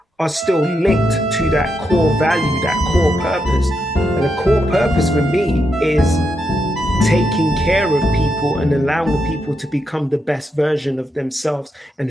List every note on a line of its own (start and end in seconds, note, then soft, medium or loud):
0.36 0.60 E5 medium
0.62 0.73 F5 medium
0.87 1.09 A1 medium
0.87 1.10 A1 medium
0.87 1.10 A2 medium
0.87 1.09 C3 medium
0.87 1.10 G3 medium
0.87 1.10 A3 medium
0.87 1.10 E4 medium
0.87 1.61 E5 medium
1.39 1.61 E1 soft
1.39 1.61 E2 soft
1.39 1.61 C3 soft
1.39 1.61 G3 soft
1.39 1.61 A3 soft
1.39 1.62 E4 soft
1.65 1.77 G5 medium
1.90 2.13 A1 medium
1.90 2.12 A2 medium
1.90 2.12 C3 medium
1.90 2.12 G3 medium
1.90 2.12 A3 medium
1.90 2.13 E4 medium
1.90 2.26 A5 medium
2.30 2.65 C6 medium
2.42 2.64 E1 soft
2.42 2.64 E1 medium
2.42 2.64 E2 soft
2.42 2.64 C3 soft
2.42 2.64 G3 soft
2.42 2.64 A3 soft
2.42 2.64 E4 soft
2.67 3.15 B5 loud
2.74 2.79 D2 soft
2.74 2.81 D2 soft
2.80 2.86 D#2 medium
2.80 2.87 D#2 medium
2.87 2.93 E2 medium
2.87 2.94 E2 medium
2.93 3.15 F2 medium
2.93 3.15 C3 medium
2.93 3.15 F3 medium
2.93 3.15 G3 medium
2.93 3.15 A3 medium
2.93 3.15 F4 medium
3.20 3.43 A5 medium
3.44 3.66 C2 medium
3.44 3.66 C2 soft
3.44 3.66 C3 soft
3.44 3.66 G3 soft
3.44 3.66 A3 soft
3.44 3.66 F4 soft
3.44 3.57 B5 medium
3.71 3.94 A5 medium
3.95 4.17 F2 medium
3.95 4.17 C3 medium
3.95 4.17 F3 medium
3.95 4.17 G3 medium
3.95 4.17 A3 medium
3.95 4.17 F4 medium
3.95 4.19 F5 medium
4.21 4.45 G5 medium
4.46 4.67 C2 medium
4.46 4.67 C3 medium
4.46 4.67 G3 soft
4.46 4.68 A3 soft
4.46 4.68 F4 medium
4.46 4.58 E5 medium
4.73 5.44 F5 medium
4.78 4.84 C#2 soft
4.78 4.83 C#2 soft
4.84 4.90 D2 medium
4.90 4.97 D#2 medium
4.90 4.95 D#2 medium
4.95 5.18 E2 medium
4.95 5.18 D3 medium
4.95 5.18 E3 medium
4.95 5.18 G#3 medium
4.95 5.18 B3 medium
4.95 5.18 E4 medium
5.47 5.68 B1 medium
5.47 5.69 B1 medium
5.47 5.69 B2 soft
5.47 5.69 D3 soft
5.47 5.69 G#3 soft
5.47 5.69 B3 soft
5.47 5.69 E4 soft
5.72 5.84 E5 medium
5.98 6.19 E2 medium
5.98 6.19 D3 medium
5.98 6.20 E3 medium
5.98 6.19 G#3 medium
5.98 6.19 B3 medium
5.98 6.20 E4 medium
5.98 6.34 G#5 medium
6.38 6.73 A5 medium
6.49 6.70 B1 soft
6.49 6.70 B1 medium
6.49 6.70 B2 medium
6.49 6.70 D3 soft
6.49 6.70 G#3 soft
6.49 6.70 B3 soft
6.49 6.71 E4 soft
6.76 7.02 B5 medium
6.81 6.86 F#1 soft
6.81 6.88 F#1 soft
6.87 6.94 G1 medium
6.94 7.00 G#1 medium
6.99 7.22 A1 medium
6.99 7.22 A2 medium
6.99 7.21 C3 medium
6.99 7.21 G3 medium
6.99 7.22 A3 medium
6.99 7.22 E4 medium
6.99 8.51 A5 medium
7.50 7.72 E1 medium
7.50 7.73 E1 medium
7.50 7.73 E2 soft
7.50 7.73 C3 soft
7.50 7.73 G3 soft
7.50 7.73 A3 soft
7.50 7.73 E4 soft
8.01 8.24 A1 medium
8.01 8.24 A2 medium
8.01 8.24 C3 medium
8.01 8.24 G3 medium
8.01 8.24 A3 medium
8.01 8.24 E4 medium
8.53 8.76 E2 medium
8.53 8.77 E2 soft
8.53 8.77 D3 soft
8.53 8.77 E3 soft
8.53 8.77 G#3 soft
8.53 8.77 B3 soft
8.53 8.77 E4 soft
9.06 9.28 A1 soft
9.06 9.28 A3 soft
9.06 9.28 C4 soft
9.06 9.28 G4 medium
9.06 9.31 A5 medium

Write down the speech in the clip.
are still linked to that core value, that core purpose. And the core purpose for me is taking care of people and allowing people to become the best version of themselves and